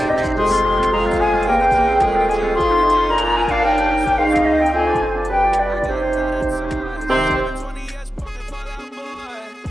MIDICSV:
0, 0, Header, 1, 6, 480
1, 0, Start_track
1, 0, Key_signature, -3, "minor"
1, 0, Tempo, 545455
1, 326, Time_signature, 2, 2, 24, 8
1, 4164, Tempo, 579151
1, 5124, Tempo, 598802
1, 7397, End_track
2, 0, Start_track
2, 0, Title_t, "Flute"
2, 0, Program_c, 0, 73
2, 73, Note_on_c, 0, 75, 96
2, 129, Note_off_c, 0, 75, 0
2, 329, Note_on_c, 0, 84, 117
2, 801, Note_off_c, 0, 84, 0
2, 817, Note_on_c, 0, 82, 118
2, 871, Note_off_c, 0, 82, 0
2, 1056, Note_on_c, 0, 80, 121
2, 1287, Note_off_c, 0, 80, 0
2, 1292, Note_on_c, 0, 79, 127
2, 1993, Note_off_c, 0, 79, 0
2, 2012, Note_on_c, 0, 80, 127
2, 2065, Note_off_c, 0, 80, 0
2, 2245, Note_on_c, 0, 84, 127
2, 2731, Note_on_c, 0, 82, 127
2, 2744, Note_off_c, 0, 84, 0
2, 2961, Note_on_c, 0, 80, 123
2, 2974, Note_off_c, 0, 82, 0
2, 3087, Note_on_c, 0, 77, 127
2, 3100, Note_off_c, 0, 80, 0
2, 3201, Note_on_c, 0, 79, 127
2, 3215, Note_off_c, 0, 77, 0
2, 3679, Note_on_c, 0, 77, 127
2, 3692, Note_off_c, 0, 79, 0
2, 3918, Note_on_c, 0, 75, 120
2, 3931, Note_off_c, 0, 77, 0
2, 4041, Note_off_c, 0, 75, 0
2, 4048, Note_on_c, 0, 79, 118
2, 4165, Note_off_c, 0, 79, 0
2, 4170, Note_on_c, 0, 80, 122
2, 4465, Note_off_c, 0, 80, 0
2, 4643, Note_on_c, 0, 79, 105
2, 4878, Note_on_c, 0, 74, 92
2, 4890, Note_off_c, 0, 79, 0
2, 5111, Note_off_c, 0, 74, 0
2, 5116, Note_on_c, 0, 72, 91
2, 5601, Note_off_c, 0, 72, 0
2, 6094, Note_on_c, 0, 72, 110
2, 6357, Note_off_c, 0, 72, 0
2, 7397, End_track
3, 0, Start_track
3, 0, Title_t, "Oboe"
3, 0, Program_c, 1, 68
3, 0, Note_on_c, 1, 72, 66
3, 83, Note_on_c, 1, 67, 71
3, 97, Note_off_c, 1, 72, 0
3, 207, Note_on_c, 1, 72, 74
3, 220, Note_off_c, 1, 67, 0
3, 327, Note_off_c, 1, 72, 0
3, 333, Note_on_c, 1, 68, 89
3, 453, Note_on_c, 1, 65, 77
3, 466, Note_off_c, 1, 68, 0
3, 572, Note_on_c, 1, 68, 70
3, 585, Note_off_c, 1, 65, 0
3, 690, Note_on_c, 1, 65, 72
3, 703, Note_off_c, 1, 68, 0
3, 810, Note_off_c, 1, 65, 0
3, 816, Note_on_c, 1, 68, 81
3, 931, Note_on_c, 1, 65, 79
3, 945, Note_off_c, 1, 68, 0
3, 1058, Note_on_c, 1, 68, 77
3, 1072, Note_off_c, 1, 65, 0
3, 1177, Note_on_c, 1, 65, 82
3, 1190, Note_off_c, 1, 68, 0
3, 1292, Note_off_c, 1, 65, 0
3, 1307, Note_on_c, 1, 70, 91
3, 1415, Note_on_c, 1, 72, 83
3, 1429, Note_off_c, 1, 70, 0
3, 1538, Note_on_c, 1, 70, 84
3, 1551, Note_off_c, 1, 72, 0
3, 1649, Note_on_c, 1, 72, 85
3, 1662, Note_off_c, 1, 70, 0
3, 1764, Note_off_c, 1, 72, 0
3, 1769, Note_on_c, 1, 68, 95
3, 1896, Note_on_c, 1, 65, 89
3, 1909, Note_off_c, 1, 68, 0
3, 2013, Note_on_c, 1, 68, 83
3, 2027, Note_off_c, 1, 65, 0
3, 2136, Note_on_c, 1, 65, 89
3, 2149, Note_off_c, 1, 68, 0
3, 2247, Note_off_c, 1, 65, 0
3, 2252, Note_on_c, 1, 68, 99
3, 2383, Note_on_c, 1, 65, 90
3, 2396, Note_off_c, 1, 68, 0
3, 2497, Note_on_c, 1, 68, 89
3, 2510, Note_off_c, 1, 65, 0
3, 2614, Note_on_c, 1, 65, 85
3, 2627, Note_off_c, 1, 68, 0
3, 2715, Note_off_c, 1, 65, 0
3, 2721, Note_on_c, 1, 70, 89
3, 2851, Note_on_c, 1, 74, 87
3, 2864, Note_off_c, 1, 70, 0
3, 2967, Note_on_c, 1, 70, 86
3, 2980, Note_off_c, 1, 74, 0
3, 3092, Note_on_c, 1, 74, 83
3, 3105, Note_off_c, 1, 70, 0
3, 3200, Note_off_c, 1, 74, 0
3, 3206, Note_on_c, 1, 70, 98
3, 3335, Note_on_c, 1, 67, 88
3, 3348, Note_off_c, 1, 70, 0
3, 3440, Note_on_c, 1, 70, 86
3, 3453, Note_off_c, 1, 67, 0
3, 3559, Note_on_c, 1, 67, 87
3, 3572, Note_off_c, 1, 70, 0
3, 3680, Note_off_c, 1, 67, 0
3, 3686, Note_on_c, 1, 72, 88
3, 3809, Note_on_c, 1, 75, 82
3, 3822, Note_off_c, 1, 72, 0
3, 3930, Note_on_c, 1, 72, 77
3, 3943, Note_off_c, 1, 75, 0
3, 4050, Note_on_c, 1, 75, 78
3, 4063, Note_off_c, 1, 72, 0
3, 4159, Note_off_c, 1, 75, 0
3, 4164, Note_on_c, 1, 72, 93
3, 4282, Note_on_c, 1, 74, 80
3, 4295, Note_off_c, 1, 72, 0
3, 4404, Note_on_c, 1, 72, 67
3, 4416, Note_off_c, 1, 74, 0
3, 4522, Note_on_c, 1, 74, 70
3, 4534, Note_off_c, 1, 72, 0
3, 4622, Note_off_c, 1, 74, 0
3, 4627, Note_on_c, 1, 71, 73
3, 4753, Note_on_c, 1, 74, 66
3, 4765, Note_off_c, 1, 71, 0
3, 4875, Note_on_c, 1, 71, 62
3, 4887, Note_off_c, 1, 74, 0
3, 4996, Note_on_c, 1, 74, 63
3, 5008, Note_off_c, 1, 71, 0
3, 5112, Note_off_c, 1, 74, 0
3, 5117, Note_on_c, 1, 67, 67
3, 5240, Note_on_c, 1, 72, 60
3, 5252, Note_off_c, 1, 67, 0
3, 5366, Note_on_c, 1, 67, 56
3, 5378, Note_off_c, 1, 72, 0
3, 5492, Note_on_c, 1, 72, 55
3, 5504, Note_off_c, 1, 67, 0
3, 5612, Note_off_c, 1, 72, 0
3, 5617, Note_on_c, 1, 67, 61
3, 5737, Note_on_c, 1, 72, 57
3, 5749, Note_off_c, 1, 67, 0
3, 5861, Note_on_c, 1, 67, 56
3, 5873, Note_off_c, 1, 72, 0
3, 5988, Note_on_c, 1, 72, 58
3, 6000, Note_off_c, 1, 67, 0
3, 6094, Note_off_c, 1, 72, 0
3, 6099, Note_on_c, 1, 72, 105
3, 6296, Note_off_c, 1, 72, 0
3, 7397, End_track
4, 0, Start_track
4, 0, Title_t, "French horn"
4, 0, Program_c, 2, 60
4, 0, Note_on_c, 2, 67, 90
4, 314, Note_off_c, 2, 67, 0
4, 328, Note_on_c, 2, 68, 94
4, 564, Note_off_c, 2, 68, 0
4, 571, Note_on_c, 2, 67, 96
4, 822, Note_on_c, 2, 65, 102
4, 835, Note_off_c, 2, 67, 0
4, 1296, Note_on_c, 2, 67, 100
4, 1309, Note_off_c, 2, 65, 0
4, 1529, Note_on_c, 2, 68, 113
4, 1543, Note_off_c, 2, 67, 0
4, 1775, Note_on_c, 2, 70, 113
4, 1789, Note_off_c, 2, 68, 0
4, 2026, Note_on_c, 2, 68, 113
4, 2040, Note_off_c, 2, 70, 0
4, 2260, Note_on_c, 2, 65, 106
4, 2273, Note_off_c, 2, 68, 0
4, 2488, Note_on_c, 2, 63, 106
4, 2502, Note_off_c, 2, 65, 0
4, 2722, Note_on_c, 2, 62, 122
4, 2735, Note_off_c, 2, 63, 0
4, 3675, Note_off_c, 2, 62, 0
4, 3681, Note_on_c, 2, 63, 105
4, 4155, Note_off_c, 2, 63, 0
4, 4160, Note_on_c, 2, 65, 100
4, 4460, Note_off_c, 2, 65, 0
4, 4633, Note_on_c, 2, 62, 85
4, 5091, Note_off_c, 2, 62, 0
4, 5120, Note_on_c, 2, 63, 72
4, 5843, Note_off_c, 2, 63, 0
4, 6100, Note_on_c, 2, 51, 93
4, 6296, Note_off_c, 2, 51, 0
4, 7397, End_track
5, 0, Start_track
5, 0, Title_t, "Clarinet"
5, 0, Program_c, 3, 71
5, 0, Note_on_c, 3, 63, 73
5, 77, Note_on_c, 3, 60, 73
5, 91, Note_off_c, 3, 63, 0
5, 204, Note_on_c, 3, 63, 75
5, 217, Note_off_c, 3, 60, 0
5, 311, Note_off_c, 3, 63, 0
5, 317, Note_on_c, 3, 56, 85
5, 443, Note_on_c, 3, 60, 72
5, 456, Note_off_c, 3, 56, 0
5, 571, Note_on_c, 3, 56, 77
5, 584, Note_off_c, 3, 60, 0
5, 695, Note_on_c, 3, 60, 76
5, 708, Note_off_c, 3, 56, 0
5, 808, Note_off_c, 3, 60, 0
5, 813, Note_on_c, 3, 56, 84
5, 926, Note_on_c, 3, 60, 75
5, 939, Note_off_c, 3, 56, 0
5, 1055, Note_on_c, 3, 56, 87
5, 1068, Note_off_c, 3, 60, 0
5, 1173, Note_on_c, 3, 60, 80
5, 1187, Note_off_c, 3, 56, 0
5, 1285, Note_off_c, 3, 60, 0
5, 1290, Note_on_c, 3, 58, 95
5, 1405, Note_on_c, 3, 60, 82
5, 1418, Note_off_c, 3, 58, 0
5, 1532, Note_on_c, 3, 58, 85
5, 1546, Note_off_c, 3, 60, 0
5, 1649, Note_on_c, 3, 60, 84
5, 1662, Note_off_c, 3, 58, 0
5, 1767, Note_off_c, 3, 60, 0
5, 1776, Note_on_c, 3, 56, 93
5, 1889, Note_on_c, 3, 60, 84
5, 1902, Note_off_c, 3, 56, 0
5, 2017, Note_on_c, 3, 56, 96
5, 2030, Note_off_c, 3, 60, 0
5, 2134, Note_on_c, 3, 60, 90
5, 2147, Note_off_c, 3, 56, 0
5, 2251, Note_off_c, 3, 60, 0
5, 2258, Note_on_c, 3, 65, 102
5, 2375, Note_on_c, 3, 63, 88
5, 2388, Note_off_c, 3, 65, 0
5, 2486, Note_on_c, 3, 65, 90
5, 2500, Note_off_c, 3, 63, 0
5, 2609, Note_on_c, 3, 63, 89
5, 2622, Note_off_c, 3, 65, 0
5, 2718, Note_off_c, 3, 63, 0
5, 2723, Note_on_c, 3, 65, 91
5, 2844, Note_on_c, 3, 62, 82
5, 2857, Note_off_c, 3, 65, 0
5, 2964, Note_on_c, 3, 65, 90
5, 2977, Note_off_c, 3, 62, 0
5, 3081, Note_on_c, 3, 62, 87
5, 3094, Note_off_c, 3, 65, 0
5, 3196, Note_off_c, 3, 62, 0
5, 3201, Note_on_c, 3, 63, 97
5, 3319, Note_on_c, 3, 62, 84
5, 3332, Note_off_c, 3, 63, 0
5, 3441, Note_on_c, 3, 63, 81
5, 3454, Note_off_c, 3, 62, 0
5, 3561, Note_on_c, 3, 62, 86
5, 3574, Note_off_c, 3, 63, 0
5, 3678, Note_off_c, 3, 62, 0
5, 3684, Note_on_c, 3, 63, 85
5, 3801, Note_on_c, 3, 60, 78
5, 3814, Note_off_c, 3, 63, 0
5, 3927, Note_on_c, 3, 63, 87
5, 3940, Note_off_c, 3, 60, 0
5, 4039, Note_on_c, 3, 60, 74
5, 4052, Note_off_c, 3, 63, 0
5, 4155, Note_off_c, 3, 60, 0
5, 4160, Note_on_c, 3, 60, 92
5, 4267, Note_on_c, 3, 62, 78
5, 4280, Note_off_c, 3, 60, 0
5, 4391, Note_on_c, 3, 60, 72
5, 4404, Note_off_c, 3, 62, 0
5, 4510, Note_on_c, 3, 62, 72
5, 4523, Note_off_c, 3, 60, 0
5, 4627, Note_off_c, 3, 62, 0
5, 4632, Note_on_c, 3, 67, 71
5, 4754, Note_on_c, 3, 65, 64
5, 4766, Note_off_c, 3, 67, 0
5, 4869, Note_on_c, 3, 67, 67
5, 4882, Note_off_c, 3, 65, 0
5, 4992, Note_on_c, 3, 65, 63
5, 5005, Note_off_c, 3, 67, 0
5, 5113, Note_off_c, 3, 65, 0
5, 5118, Note_on_c, 3, 60, 72
5, 5236, Note_on_c, 3, 63, 63
5, 5248, Note_off_c, 3, 60, 0
5, 5353, Note_on_c, 3, 60, 58
5, 5365, Note_off_c, 3, 63, 0
5, 5482, Note_on_c, 3, 63, 59
5, 5494, Note_off_c, 3, 60, 0
5, 5598, Note_off_c, 3, 63, 0
5, 5603, Note_on_c, 3, 60, 63
5, 5720, Note_on_c, 3, 63, 56
5, 5732, Note_off_c, 3, 60, 0
5, 5847, Note_on_c, 3, 60, 58
5, 5859, Note_off_c, 3, 63, 0
5, 5974, Note_on_c, 3, 63, 59
5, 5986, Note_off_c, 3, 60, 0
5, 6082, Note_off_c, 3, 63, 0
5, 6087, Note_on_c, 3, 60, 107
5, 6289, Note_off_c, 3, 60, 0
5, 7397, End_track
6, 0, Start_track
6, 0, Title_t, "Bassoon"
6, 0, Program_c, 4, 70
6, 0, Note_on_c, 4, 48, 85
6, 327, Note_off_c, 4, 48, 0
6, 332, Note_on_c, 4, 41, 95
6, 1296, Note_on_c, 4, 40, 106
6, 1309, Note_off_c, 4, 41, 0
6, 1769, Note_on_c, 4, 41, 106
6, 1782, Note_off_c, 4, 40, 0
6, 2715, Note_off_c, 4, 41, 0
6, 2720, Note_on_c, 4, 46, 116
6, 3195, Note_on_c, 4, 39, 103
6, 3208, Note_off_c, 4, 46, 0
6, 3676, Note_on_c, 4, 44, 100
6, 3690, Note_off_c, 4, 39, 0
6, 3993, Note_off_c, 4, 44, 0
6, 4167, Note_on_c, 4, 41, 97
6, 4633, Note_on_c, 4, 43, 86
6, 4645, Note_off_c, 4, 41, 0
6, 5123, Note_on_c, 4, 48, 76
6, 5135, Note_off_c, 4, 43, 0
6, 5859, Note_off_c, 4, 48, 0
6, 6090, Note_on_c, 4, 48, 115
6, 6291, Note_off_c, 4, 48, 0
6, 7397, End_track
0, 0, End_of_file